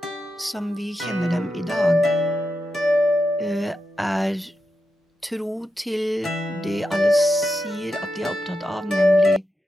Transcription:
Already playing: A4 B4
0.03 G4
1.00 B2 B4
1.42 A4
1.69 D5
2.03 E3 E5
2.74 D5
6.24 E3 E5
6.91 D5
7.22 B4
7.42 B4
7.71 A4
7.93 A4
8.25 A4
8.91 D5
9.25 E5
9.32 E5

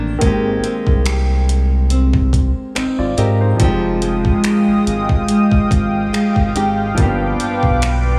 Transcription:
Already playing: A1 C3 D#3 A#3 C4 D4 G4
0.18 G#1 D#3 G#3 A#3, kick, closed hi-hat
0.24 C4 G4
0.64 C4, closed hi-hat
0.87 C2, kick
1.06 G4, finger snap, closed hi-hat
1.49 closed hi-hat
1.90 C4, closed hi-hat
2.13 kick
2.33 kick, closed hi-hat
2.75 G#1 C4 D#4 C5, finger snap, closed hi-hat
2.98 G#1 F4 D5
3.17 G#2 C4 G4 A#4 D#5, closed hi-hat
3.41 D#4 C5
3.56 F1 F3 G3 G#3 C4 F5 G5 D#6, kick, closed hi-hat
3.62 G#3 D#4 G4
4.02 G#3, closed hi-hat
4.25 kick
4.44 D#4, finger snap, closed hi-hat
4.67 G#1
4.86 G#1, closed hi-hat
5.09 kick
5.29 G#3, closed hi-hat
5.52 kick
5.71 G#1, kick, closed hi-hat
6.13 G#3, finger snap, closed hi-hat
6.36 G#1, kick
6.55 G#1 G#3 D#4 G4, closed hi-hat
6.94 G1 G2 F3 G3 A#3 B4 D6, kick, closed hi-hat
7.00 D4 G4
7.04 B3
7.40 F3, closed hi-hat
7.63 B1, kick
7.82 B3, finger snap, closed hi-hat

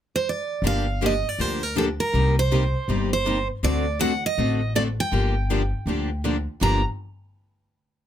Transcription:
0.16 C5
0.29 D5
0.62 G1 D3 F3 A#3 D4 G4
0.67 F5
1.01 D3 F3 A#3 D4 G4
1.06 D#5
1.29 D5
1.39 D2 D3 F3 A#3 D4 G4 C5
1.63 A#4
1.76 D3 F3 A#3 D4 G4 A4
2.00 A#4
2.14 C2 C3 G3 A#3 D#4 G4
2.39 C5
2.51 C3 G3 A#3 D#4 G4
2.88 G1 C3 G3 A#3 D#4 G4
3.13 C5
3.26 C3 G3 A#3 D#4 G4
3.63 D2 D3 A3 C4 F#4 A4 D5
3.99 D3 A3 C4 F#4 A4 F#5
4.26 D#5
4.38 A1 D3 A3 C4 F#4 A4
4.76 D3 A3 C4 F#4 A4 D5
5.00 G5
5.12 G1 D3 F3 A#3 D4 G4
5.50 D3 F3 A#3 D4 G4
5.86 D2 D3 F3 A#3 D4 G4
6.24 D3 F3 A#3 D4 G4
6.61 G1 G2 D3 F3 A#3 D4 G4 A#5

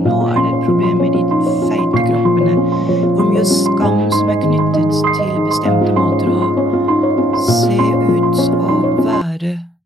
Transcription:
0.05 A#2 F5
0.21 F4
0.36 C#4 C6
0.53 C#5
0.68 F3 F4
0.83 C6
0.99 C#4 C#5
1.14 F4
1.31 D#4 C6
1.46 C#5
1.62 C#4 F4
1.78 C6
1.93 A#2 F5 C#6 C7
2.09 F4
2.25 F3 C6
2.41 C#5
2.57 C#4 F4
2.72 C6
2.88 F3 C#5
3.03 F4
3.19 G3 C6
3.35 C#5
3.51 C#4 F4
3.66 C6
3.81 G#2 G#5
3.96 G#4
4.12 D#4 C6
4.28 D#5
4.43 D#3 G#4
4.58 C6
4.73 D#4 D#5
4.89 G#4
5.04 C6 D#6 C7
5.19 D#5
5.35 D#4 G#4
5.51 C6
5.65 G#2 F5
5.81 F4
5.96 C#4 C6
6.12 C#5
6.27 G#3 F4
6.42 C6
6.57 C#4 C#5
6.73 F4
6.88 D#4 C6
7.03 C#5
7.18 C#4 F4
7.33 C6
7.48 A#2 F5
7.63 F4
7.79 C#4 C6
7.93 C#5
8.08 F3 F4
8.23 C6
8.38 C#4 C#5
8.53 F4
8.68 D#4 C6
8.84 C#5
8.98 C#4 F4
9.13 C6

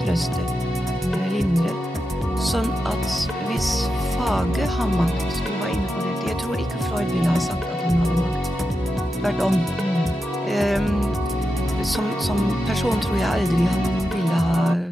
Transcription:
Already playing: B1 C#3 F#3 C#4 E4 F#4 B4
0.04 C#3 B3 F#4, kick, shaker
0.21 E4, open hi-hat, shaker
0.32 F#4, kick, shaker
0.47 B1, open hi-hat, shaker
0.60 shaker
0.75 open hi-hat, shaker
0.86 E4, shaker
1.02 F#1, open hi-hat, shaker
1.13 B4, cross-stick, shaker
1.30 B3, shaker
1.39 C#2 C#3, kick, shaker
1.43 F#4
1.56 A#3, open hi-hat, shaker
1.68 B3, shaker
1.84 shaker
1.94 F#3, kick, frame drum, shaker
2.10 F#1 B4, open hi-hat, shaker
2.20 B1 C#3 F#3 A#3 F#4, kick, shaker
2.37 E4, open hi-hat, shaker
2.48 F#4, kick, shaker
2.64 B1, open hi-hat, shaker
2.76 shaker
2.91 open hi-hat, shaker
3.02 E4, frame drum, shaker
3.18 F#1, kick, open hi-hat, shaker
3.29 A#4, cross-stick, shaker
3.46 A#3, shaker
3.55 F#1 C#3 A#3, kick, shaker
3.59 F#4
3.72 B1 A#3, open hi-hat, shaker
3.84 A#3, shaker
3.99 F#1, shaker
4.11 F#3, shaker
4.26 B1 A#4, open hi-hat, frame drum, shaker
4.36 C#3 A#3 E4, kick, shaker
4.40 F#4
4.53 E4, open hi-hat, shaker
4.65 F#4, kick, shaker
4.80 B1, open hi-hat, shaker
4.93 shaker
5.08 open hi-hat, shaker
5.19 E4, shaker
5.34 F#1, open hi-hat, shaker
5.46 A#4, cross-stick, shaker
5.61 A#3, open hi-hat, shaker
5.73 B1, kick, shaker
5.88 C#3 A#3 A#4, open hi-hat, shaker
6.00 A#3, shaker
6.16 shaker
6.26 F#1 F#3, kick, frame drum, shaker
6.42 A#4, open hi-hat, shaker
6.52 B1 C#3 B3 F#4, kick, shaker
6.56 F#4
6.70 E4, open hi-hat, shaker
6.81 F#4, kick, shaker
6.97 B1, open hi-hat, shaker
7.09 shaker
7.24 open hi-hat, shaker
7.35 E4, frame drum, shaker
7.51 F#1, kick, open hi-hat, shaker
7.62 B4, cross-stick, shaker
7.78 B3, shaker
7.87 F#1 C#3, kick, shaker
7.91 F#4
8.05 B1 A#3, open hi-hat, shaker
8.16 B3, shaker
8.32 F#1, shaker
8.43 F#3, shaker
8.59 B1 B4, open hi-hat, frame drum, shaker
8.69 C#3 B3 E4 F#4, kick, shaker
8.86 E4, open hi-hat, shaker
8.97 F#4, kick, shaker
9.13 B1, open hi-hat, shaker
9.25 shaker
9.40 open hi-hat, shaker
9.52 E4, shaker
9.67 F#1, open hi-hat, shaker
9.79 B4, cross-stick, shaker
9.94 B3, shaker
10.03 C#2 C#3, kick, shaker
10.08 F#4
10.21 A#3, open hi-hat, shaker
10.32 B3, shaker
10.49 shaker
10.60 F#3, kick, frame drum, shaker
10.75 F#1 B4, open hi-hat, shaker
10.85 B1 C#3 F#3 A#3 C#4 F#4, kick, shaker
10.89 F#4
11.03 E4, open hi-hat, shaker
11.14 F#4, kick, shaker
11.30 B1, open hi-hat, shaker
11.42 shaker
11.57 open hi-hat, shaker
11.68 E4, frame drum, shaker
11.83 F#1, kick, open hi-hat, shaker
11.95 A#4, cross-stick, shaker
12.10 A#3, shaker
12.20 F#1 C#3 A#3, kick, shaker
12.24 F#4
12.37 B1 A#3, open hi-hat, shaker
12.49 A#3, shaker
12.65 F#1, shaker
12.76 F#3, shaker
12.91 B1 A#4, open hi-hat, frame drum, shaker
13.02 C#3 A#3, kick, shaker
13.06 F#4
13.19 E4, open hi-hat, shaker
13.30 F#4, kick, shaker
13.46 B1, open hi-hat, shaker
13.58 shaker
13.73 open hi-hat, shaker
13.84 E4, frame drum, shaker
13.99 F#1, kick, open hi-hat, shaker
14.11 A#4, cross-stick, shaker
14.27 A#3, open hi-hat, shaker
14.38 kick, shaker
14.53 C#3 A#3 F#4 A#4, open hi-hat, shaker
14.65 A#3, shaker

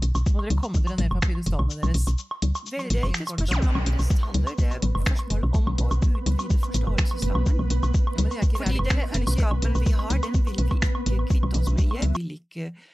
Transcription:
0.02 B1, open hi-hat
0.15 B1, cabasa, low woodblock
0.26 kick, cabasa
0.39 low woodblock
0.50 C#2, open hi-hat, low conga
0.63 cabasa, low woodblock
0.74 kick, cabasa
0.87 cabasa, low woodblock
0.98 A1, open hi-hat, low conga
1.11 F#1, low woodblock
1.22 finger snap, kick, cabasa
1.35 low woodblock
1.46 F#1, open hi-hat
1.59 B1, low woodblock
1.70 cabasa
1.83 B1, low conga, cabasa, low woodblock
1.94 B1, open hi-hat
2.07 B1, cabasa, low woodblock
2.18 cabasa
2.31 low woodblock
2.42 C#2, open hi-hat, low conga
2.55 cabasa, low woodblock
2.66 cabasa
2.79 cabasa, low woodblock
2.90 A1, open hi-hat
3.03 F#1, low woodblock
3.14 finger snap, cabasa
3.27 cabasa, low woodblock
3.38 F#1, open hi-hat
3.51 B1, open hi-hat, zap, cabasa, low woodblock
3.62 B3 B4, kick, cabasa
3.75 B1, low conga, low woodblock
3.86 B1, open hi-hat
3.99 B1, cabasa, low woodblock
4.10 kick, cabasa
4.23 low woodblock
4.34 C#2, open hi-hat, low conga
4.47 cabasa, low woodblock
4.58 kick, cabasa
4.71 cabasa, low woodblock
4.82 A1, open hi-hat, low conga
4.95 F#1, low woodblock
5.06 finger snap, kick, cabasa
5.19 low woodblock
5.30 F#1, open hi-hat
5.43 B1, low woodblock
5.54 kick, cabasa
5.67 B1, low conga, low woodblock
5.78 B1, open hi-hat
5.91 B1, cabasa, low woodblock
6.02 kick, cabasa
6.15 low woodblock
6.26 C#2, open hi-hat, low conga
6.39 cabasa, low woodblock
6.50 kick, cabasa
6.63 cabasa, low woodblock
6.74 A1, open hi-hat
6.87 F#1, low woodblock
6.98 finger snap, kick, cabasa
7.11 low woodblock
7.22 F#1, open hi-hat
7.35 B1, low woodblock
7.46 kick, cabasa
7.59 B1, low conga, low woodblock
7.70 B1, open hi-hat
7.83 B1, cabasa, low woodblock
7.94 kick, cabasa
8.07 low woodblock
8.18 C#2, open hi-hat, low conga
8.31 cabasa, low woodblock
8.42 kick, cabasa
8.55 cabasa, low woodblock
8.66 A1, open hi-hat, low conga
8.79 F#1, low woodblock
8.90 finger snap, kick, cabasa
9.03 low woodblock
9.14 F#1, open hi-hat
9.27 B1, low woodblock
9.38 kick, cabasa
9.51 B1, low conga, low woodblock
9.62 B1, open hi-hat
9.75 B1, cabasa, low woodblock
9.86 kick, cabasa
9.99 low woodblock
10.10 C#2, open hi-hat, low conga
10.23 open hi-hat, cabasa, low woodblock
10.34 kick, cabasa
10.47 cabasa, low woodblock
10.58 B1, open hi-hat
10.71 kick, low woodblock
10.82 finger snap, kick, cabasa
10.95 low woodblock
11.06 A1, open hi-hat
11.19 low woodblock
11.30 E5, kick, cabasa
11.43 B1, low conga, low woodblock
11.54 B1, open hi-hat
11.67 B1, cabasa, low woodblock
11.78 kick, cabasa
11.91 low woodblock
12.02 C#2, open hi-hat, low conga

